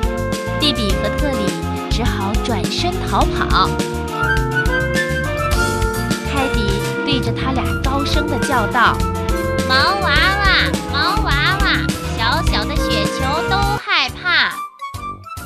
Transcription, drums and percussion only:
0.03 kick medium
0.03 closed hi-hat medium
0.18 closed hi-hat soft
0.32 snare loud
0.46 closed hi-hat soft
0.60 closed hi-hat medium
0.75 snare soft
0.75 closed hi-hat soft
0.89 kick loud
0.89 closed hi-hat medium
1.04 closed hi-hat soft
1.18 kick medium
1.18 closed hi-hat medium
1.33 snare soft
1.33 closed hi-hat soft
1.48 snare medium
1.62 closed hi-hat soft
1.76 closed hi-hat medium
1.91 kick medium
1.91 closed hi-hat soft
2.06 kick medium
2.06 closed hi-hat medium
2.20 closed hi-hat soft
2.34 kick medium
2.34 closed hi-hat medium
2.49 closed hi-hat soft
2.64 snare loud
2.78 closed hi-hat soft
2.92 closed hi-hat medium
3.07 snare soft
3.07 closed hi-hat medium
3.21 kick loud
3.21 closed hi-hat medium
3.36 closed hi-hat medium
3.50 kick medium
3.50 closed hi-hat medium
3.65 snare soft
3.65 closed hi-hat soft
3.79 snare loud
3.94 closed hi-hat soft
4.08 closed hi-hat medium
4.23 closed hi-hat soft
4.37 kick medium
4.37 closed hi-hat medium
4.51 closed hi-hat soft
4.66 kick medium
4.66 closed hi-hat medium
4.80 closed hi-hat soft
4.95 snare medium
5.09 snare soft
5.09 closed hi-hat soft
5.24 closed hi-hat medium
5.39 closed hi-hat medium
5.53 kick loud
5.53 closed hi-hat medium
5.68 closed hi-hat medium
5.81 kick medium
5.81 closed hi-hat medium
5.96 closed hi-hat soft
6.11 snare loud
6.26 closed hi-hat soft
6.39 open hi-hat medium
6.54 kick medium
6.54 closed hi-hat soft
6.68 kick medium
6.68 snare medium
6.84 snare soft
7.12 high tom medium
7.27 mid tom medium
7.56 floor tom medium
7.70 floor tom medium
7.84 kick loud
7.84 closed hi-hat medium
7.99 closed hi-hat medium
8.13 kick medium
8.13 closed hi-hat medium
8.28 closed hi-hat soft
8.42 snare loud
8.57 closed hi-hat soft
8.71 open hi-hat medium
8.87 closed hi-hat soft
9.00 kick medium
9.00 closed hi-hat medium
9.15 closed hi-hat soft
9.29 kick medium
9.29 closed hi-hat medium
9.44 closed hi-hat soft
9.59 snare loud
9.73 snare soft
9.73 closed hi-hat soft
9.87 closed hi-hat medium
10.02 closed hi-hat medium
10.16 kick loud
10.16 closed hi-hat medium
10.31 closed hi-hat medium
10.45 kick medium
10.45 closed hi-hat medium
10.59 closed hi-hat soft
10.74 snare loud
10.89 closed hi-hat soft
11.02 open hi-hat medium
11.17 kick medium
11.17 closed hi-hat soft
11.31 kick medium
11.31 closed hi-hat medium
11.46 closed hi-hat soft
11.60 kick medium
11.60 closed hi-hat medium
11.74 closed hi-hat medium
11.89 snare loud
12.03 snare soft
12.03 closed hi-hat soft
12.17 closed hi-hat medium
12.32 closed hi-hat soft
12.47 kick loud
12.47 closed hi-hat medium
12.62 closed hi-hat medium
12.76 kick medium
12.76 closed hi-hat medium
12.91 snare soft
12.91 closed hi-hat soft
13.05 snare loud
13.19 closed hi-hat soft
13.33 open hi-hat medium
13.49 closed hi-hat soft
13.62 kick medium
13.62 closed hi-hat medium

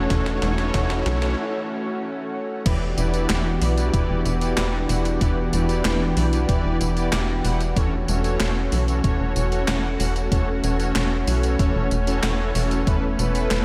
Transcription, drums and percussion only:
0.10 kick loud
0.10 snare medium
0.10 closed hi-hat loud
0.26 snare medium
0.26 closed hi-hat soft
0.42 snare medium
0.42 closed hi-hat medium
0.58 snare medium
0.58 closed hi-hat soft
0.74 kick medium
0.74 snare loud
0.74 closed hi-hat medium
0.90 snare medium
0.90 closed hi-hat soft
1.06 snare medium
1.06 closed hi-hat medium
1.22 snare medium
1.22 closed hi-hat soft
2.66 kick loud
2.66 closed hi-hat loud
2.66 crash loud
2.66 tambourine soft
2.98 closed hi-hat medium
2.98 tambourine medium
3.14 closed hi-hat medium
3.14 tambourine soft
3.30 snare loud
3.30 clap loud
3.30 closed hi-hat loud
3.30 tambourine soft
3.62 open hi-hat medium
3.62 tambourine medium
3.78 closed hi-hat medium
3.78 tambourine soft
3.94 kick loud
3.94 closed hi-hat loud
3.94 tambourine soft
4.25 closed hi-hat medium
4.25 tambourine medium
4.41 closed hi-hat medium
4.41 tambourine soft
4.57 snare loud
4.57 clap loud
4.57 closed hi-hat loud
4.57 tambourine soft
4.89 open hi-hat medium
4.89 tambourine medium
5.05 closed hi-hat medium
5.05 tambourine soft
5.21 kick loud
5.21 closed hi-hat loud
5.21 tambourine soft
5.53 closed hi-hat medium
5.53 tambourine medium
5.69 closed hi-hat medium
5.69 tambourine soft
5.85 snare loud
5.85 clap loud
5.85 closed hi-hat loud
5.85 tambourine soft
6.17 open hi-hat medium
6.17 tambourine medium
6.33 closed hi-hat medium
6.33 tambourine soft
6.49 kick loud
6.49 closed hi-hat loud
6.49 tambourine soft
6.81 closed hi-hat medium
6.81 tambourine medium
6.97 closed hi-hat medium
6.97 tambourine soft
7.13 snare loud
7.13 clap loud
7.13 closed hi-hat loud
7.13 tambourine soft
7.45 open hi-hat medium
7.45 tambourine medium
7.61 closed hi-hat medium
7.61 tambourine soft
7.76 kick loud
7.76 closed hi-hat loud
7.76 tambourine soft
8.08 closed hi-hat medium
8.08 tambourine medium
8.24 closed hi-hat medium
8.24 tambourine soft
8.40 snare loud
8.40 clap loud
8.40 closed hi-hat medium
8.40 tambourine soft
8.72 open hi-hat medium
8.72 tambourine medium
8.88 closed hi-hat medium
8.88 tambourine soft
9.04 kick loud
9.04 closed hi-hat medium
9.04 tambourine soft
9.36 closed hi-hat medium
9.36 tambourine medium
9.52 closed hi-hat medium
9.52 tambourine soft
9.68 snare loud
9.68 clap loud
9.68 closed hi-hat loud
9.68 tambourine soft
10.00 open hi-hat medium
10.00 tambourine medium
10.16 closed hi-hat medium
10.16 tambourine soft
10.32 kick loud
10.32 closed hi-hat loud
10.32 tambourine soft
10.64 closed hi-hat medium
10.64 tambourine medium
10.80 closed hi-hat medium
10.80 tambourine soft
10.96 snare loud
10.96 clap medium
10.96 closed hi-hat medium
10.96 tambourine soft
11.27 open hi-hat medium
11.27 tambourine medium
11.43 closed hi-hat medium
11.43 tambourine soft
11.59 kick loud
11.59 closed hi-hat loud
11.59 tambourine soft
11.91 closed hi-hat medium
11.91 tambourine medium
12.07 closed hi-hat medium
12.07 tambourine soft
12.23 snare loud
12.23 clap loud
12.23 closed hi-hat loud
12.23 tambourine soft
12.55 open hi-hat medium
12.55 tambourine medium
12.71 closed hi-hat medium
12.71 tambourine soft
12.87 kick loud
12.87 closed hi-hat medium
12.87 tambourine soft
13.19 closed hi-hat medium
13.19 tambourine medium
13.35 closed hi-hat medium
13.35 tambourine soft
13.51 snare loud
13.51 clap medium
13.51 closed hi-hat medium
13.51 tambourine soft

